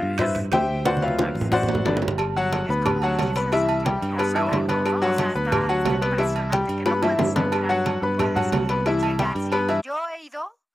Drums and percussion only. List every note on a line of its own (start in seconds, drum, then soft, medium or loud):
0.02 high conga soft
0.18 high bongo medium
0.18 high conga soft
0.18 low conga medium
0.18 high timbale loud
0.35 high conga soft
0.35 low conga medium
0.35 high timbale medium
0.52 high bongo medium
0.52 low bongo medium
0.52 high conga medium
0.52 high timbale medium
0.52 low timbale medium
0.69 high conga soft
0.85 high bongo medium
0.85 high conga loud
0.85 high timbale medium
0.97 high conga loud
1.02 high timbale medium
1.08 high conga medium
1.19 high bongo medium
1.19 high conga loud
1.19 high timbale medium
1.35 high bongo soft
1.41 low conga medium
1.52 high bongo medium
1.52 low conga medium
1.63 low conga medium
1.69 high bongo soft
1.69 low timbale medium
1.75 low conga loud
1.85 high bongo medium
1.85 low bongo medium
1.85 low timbale medium
1.97 low conga medium
2.02 high bongo soft
2.02 low timbale medium
2.08 low conga medium
2.18 cowbell loud
2.18 high conga soft
2.18 low agogo loud
2.36 high conga soft
2.52 cowbell medium
2.52 high conga loud
2.52 low timbale medium
2.52 low agogo medium
2.69 high conga soft
2.86 cowbell loud
2.86 high conga soft
2.86 low conga medium
2.86 low agogo loud
3.02 high conga soft
3.02 low agogo medium
3.19 cowbell medium
3.19 high conga medium
3.19 low timbale medium
3.19 low agogo loud
3.36 cowbell medium
3.36 high conga soft
3.52 cowbell loud
3.52 high conga soft
3.52 low agogo medium
3.69 high conga soft
3.69 low agogo loud
3.86 cowbell medium
3.86 high conga loud
3.86 low timbale medium
4.02 high conga soft
4.02 low agogo medium
4.19 cowbell loud
4.19 high conga soft
4.19 low agogo loud
4.36 high conga soft
4.36 low agogo loud
4.53 cowbell medium
4.53 high conga medium
4.53 low timbale medium
4.69 cowbell medium
4.69 high conga medium
4.69 low agogo loud
4.86 cowbell loud
4.86 high conga soft
4.86 low agogo medium
5.02 high conga soft
5.18 cowbell medium
5.18 high conga loud
5.18 low timbale medium
5.18 low agogo medium
5.35 high conga soft
5.52 cowbell loud
5.52 high conga soft
5.52 low conga medium
5.52 low agogo loud
5.69 high conga soft
5.69 low agogo medium
5.85 cowbell medium
5.85 high conga medium
5.85 low timbale medium
5.85 low agogo loud
6.02 cowbell medium
6.18 cowbell loud
6.18 high conga soft
6.18 low agogo medium
6.36 high conga soft
6.36 low agogo loud
6.52 cowbell medium
6.52 high conga loud
6.52 low timbale medium
6.69 high conga soft
6.69 low agogo medium
6.86 cowbell loud
6.86 high bongo loud
6.86 high conga soft
6.86 low agogo medium
7.02 high bongo loud
7.02 high conga soft
7.02 low agogo loud
7.19 cowbell medium
7.19 low bongo loud
7.19 high conga medium
7.19 low timbale medium
7.36 cowbell medium
7.36 low bongo loud
7.36 high conga medium
7.36 low agogo loud
7.52 cowbell loud
7.52 high conga soft
7.52 low agogo loud
7.69 high conga soft
7.86 cowbell medium
7.86 high conga medium
7.86 low timbale medium
7.86 low agogo medium
8.03 high conga soft
8.19 cowbell loud
8.19 high conga soft
8.19 low conga medium
8.19 low agogo loud
8.36 high conga soft
8.36 low conga medium
8.36 low agogo medium
8.52 cowbell medium
8.52 high conga medium
8.52 low timbale medium
8.52 low agogo loud
8.69 cowbell medium
8.86 cowbell loud
8.86 high conga soft
8.86 low agogo medium
9.03 high conga soft
9.03 low agogo loud
9.19 cowbell medium
9.19 high conga loud
9.19 low timbale medium
9.36 high conga soft
9.36 low agogo medium
9.52 cowbell loud
9.52 high conga soft
9.52 low agogo loud
9.69 high conga soft
9.69 low agogo loud